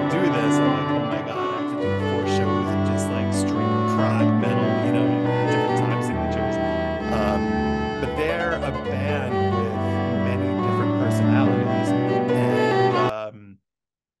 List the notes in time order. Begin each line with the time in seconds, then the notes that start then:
Already playing: D3 D4
0.00 D5
0.09 B3
0.20 D4
0.31 B3
0.43 D4
0.65 C4
0.89 D4
1.12 E4
1.34 F#4
1.57 D4
1.80 G2 D4 B4 D5
2.03 A4 D5
2.24 G2 G4 D5
2.46 F#4 D5
2.69 G2 E4 D5
2.90 D5
3.12 G2 B3 D5
3.33 D4 D5
3.55 A2 A3 F#4 D5
3.77 D5
3.98 A2 E4 D5
4.19 D4 D5
4.41 B2 G3 B3 G5
4.62 E4 G5
4.83 B2 B3 D4 G5
5.04 G5
5.25 B2 D#4 B4 A5
5.47 A4 A5
5.69 B2 B3 G4 A5
5.91 F#4 A5
6.12 E2 G3 E4 G5
6.34 G5
6.57 E2 G5
6.80 G5
7.03 D2 A3 A4 G5
7.28 G5
7.50 D2 G5
7.73 G5
7.95 D2 F#5
8.06 B4
8.17 C5 F#5
8.29 D5
8.40 D2 F#5
8.51 E5
8.62 D5 F#5
8.74 C5
8.85 G2 B4 D5
9.08 A4 D5
9.30 G2 G4 D5
9.52 F#4 D5
9.73 G2 B3 E4 D5
9.95 D5
10.16 G2 G3 D5
10.38 D4 D5
10.59 A2 F#3 F#4 D5
10.81 D4 D5
11.02 A2 A3 E4 D5
11.24 D4 D5
11.45 B2 G3 B3 G5
11.67 E4 G5
11.87 B2 B3 D4 G5
12.08 G4 G5
12.29 B2 B4 A5
12.51 A4 A5
12.71 B2 B3 G4 A5
12.93 F#4 A5